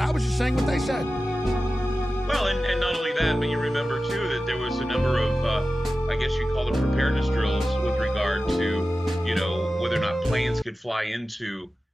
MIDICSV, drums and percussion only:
0, 0, Header, 1, 2, 480
1, 0, Start_track
1, 0, Key_signature, -2, "major"
1, 0, Tempo, 879765
1, 1749, Time_signature, 4, 2, 24, 8
1, 5795, End_track
2, 0, Start_track
2, 0, Title_t, "Drums"
2, 313, Note_on_c, 9, 38, 37
2, 313, Note_on_c, 9, 44, 38
2, 368, Note_off_c, 9, 38, 0
2, 368, Note_off_c, 9, 44, 0
2, 795, Note_on_c, 9, 25, 27
2, 795, Note_on_c, 9, 38, 22
2, 849, Note_off_c, 9, 38, 0
2, 1272, Note_on_c, 9, 38, 39
2, 1272, Note_on_c, 9, 44, 44
2, 1327, Note_off_c, 9, 38, 0
2, 1327, Note_off_c, 9, 44, 0
2, 1599, Note_on_c, 9, 38, 19
2, 1653, Note_off_c, 9, 38, 0
2, 1759, Note_off_c, 9, 25, 0
2, 1759, Note_on_c, 9, 25, 35
2, 2233, Note_on_c, 9, 38, 34
2, 2233, Note_on_c, 9, 44, 42
2, 2287, Note_off_c, 9, 38, 0
2, 2287, Note_off_c, 9, 44, 0
2, 2712, Note_off_c, 9, 25, 0
2, 2712, Note_on_c, 9, 25, 26
2, 3191, Note_on_c, 9, 38, 40
2, 3191, Note_on_c, 9, 44, 50
2, 3246, Note_off_c, 9, 38, 0
2, 3246, Note_off_c, 9, 44, 0
2, 3672, Note_off_c, 9, 25, 0
2, 3672, Note_on_c, 9, 25, 27
2, 3672, Note_on_c, 9, 38, 27
2, 3727, Note_off_c, 9, 38, 0
2, 4148, Note_on_c, 9, 38, 36
2, 4148, Note_on_c, 9, 44, 42
2, 4202, Note_off_c, 9, 38, 0
2, 4202, Note_off_c, 9, 44, 0
2, 4633, Note_on_c, 9, 38, 31
2, 4687, Note_off_c, 9, 38, 0
2, 4948, Note_on_c, 9, 38, 47
2, 5002, Note_off_c, 9, 38, 0
2, 5109, Note_on_c, 9, 44, 50
2, 5109, Note_on_c, 9, 48, 46
2, 5163, Note_off_c, 9, 44, 0
2, 5163, Note_off_c, 9, 48, 0
2, 5432, Note_on_c, 9, 47, 59
2, 5486, Note_off_c, 9, 47, 0
2, 5590, Note_off_c, 9, 25, 0
2, 5590, Note_on_c, 9, 25, 37
2, 5590, Note_on_c, 9, 38, 29
2, 5590, Note_on_c, 9, 49, 62
2, 5592, Note_on_c, 9, 36, 63
2, 5645, Note_off_c, 9, 38, 0
2, 5645, Note_off_c, 9, 49, 0
2, 5647, Note_off_c, 9, 36, 0
2, 5795, Note_off_c, 9, 25, 0
2, 5795, End_track
0, 0, End_of_file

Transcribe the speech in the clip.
I was just saying what they said. Well, and, and not only that, but you remember too that there was a number of, uh, I guess you call them preparedness drills with regard to, you know, whether or not planes could fly into